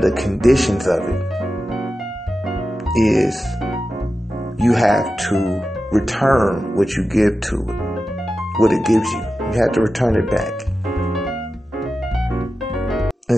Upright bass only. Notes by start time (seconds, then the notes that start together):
Already playing: C#2
0.34 F2
0.43 C#2
0.53 D#2
1.11 F#2
1.57 A#2
1.68 A#2
2.15 muted upright bass stroke
2.26 F#2
2.55 A#2
2.85 D#2
3.42 A#1
4.00 A#1
4.58 F2
4.88 E2
5.17 F2
5.75 C2
6.03 A#2
6.32 D#2
6.90 A#1
7.48 A#1
7.77 F2
8.07 F2
8.64 F2
9.22 C2
9.68 muted upright bass stroke
9.79 A#1
10.09 F2
10.18 C#2
10.27 A#1
10.37 G#2
10.67 F#2
10.96 F2
11.25 D#2
11.54 C#2
11.82 C2
12.11 A#1
12.41 F#1
12.70 F1
12.99 F#1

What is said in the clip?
the conditions of it is you have to return what you give to it, what it gives you. You have to return it back. In